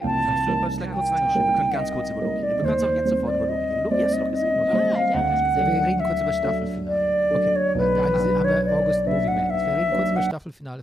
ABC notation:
X:1
M:3/4
L:1/16
Q:1/4=70
K:Cdor
V:1 name="Flute"
a3 z g4 e3 d | c3 d e2 d e e3 f | [K:Dlyd] f4 e4 d3 c | B3 c d2 e f e3 f |]
V:2 name="Grand piano"
C,,2 [G,EB]4 [G,EB]4 [G,EB]2 | E,,2 [G,Cc]4 [G,Cc]4 [G,Cc]2 | [K:Dlyd] D,,2 [F,DA]4 [F,DA]4 [F,DA]2 | B,,,2 [F,DB]4 [F,DB]4 [F,DB]2 |]